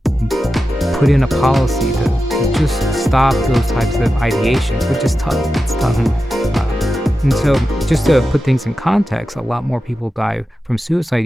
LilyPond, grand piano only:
\new Staff \with { instrumentName = "Grand piano" } { \time 4/4 \key c \minor \tempo 4 = 120 r8 <g c' d' ees' bes'>16 r8 <g c' d' ees' bes'>8 <g c' d' ees' bes'>16 r8 <g c' ees' f' bes'>16 r8 <g c' ees' f' bes'>16 r8 | r8 <aes c' d' f' bes'>16 r8 <aes c' ees' g' bes'>8 <aes c' ees' g' bes'>16 r8 <aes c' ees' g' bes'>16 r8 <aes c' ees' g' bes'>16 r8 | r8 <g c' d' ees' bes'>16 r8 <g c' d' ees' bes'>8 <g c' d' ees' bes'>16 r8 <g c' ees' f' bes'>16 r8 <g c' ees' f' bes'>16 r8 | r8 <aes c' d' f' bes'>16 r8 <aes c' ees' g' bes'>8 <aes c' ees' g' bes'>16 r8 <aes c' ees' g' bes'>16 r8 <aes c' ees' g' bes'>16 r8 |
<g c' d' ees' bes'>8 r2. r8 | }